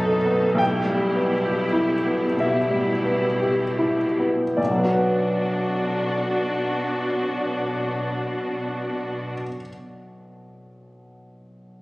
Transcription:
Already playing: F#2 B2 A3 B3 D#4 A4 A5
0.25 B3
0.55 B1 G5
0.60 E4 G4
0.85 G3
1.15 B3
1.45 G4
1.73 E4
2.06 B3
2.37 B2 E4 G4 E5
2.70 G3
3.05 B3
3.40 G4
3.79 E4
4.19 B3
4.57 B1 B2 D4 F#4 D5
4.64 B2
4.71 F#3
4.78 B3
4.85 F#4
4.92 B4

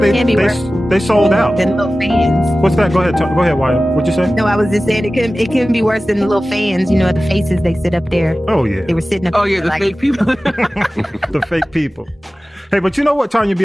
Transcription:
Already playing: D#2 F3 C4 D#4 A#4 C5
0.29 A#2
0.72 F3
1.15 D#4 D#5
1.64 C4
2.10 D#2 F5
2.65 F3
3.14 D#4 G5
3.67 C4 D#5
4.27 A#2
4.86 F3
5.49 D#4
6.21 C4
6.87 D#2 A#2 D#5
8.11 G4 A#4 C5

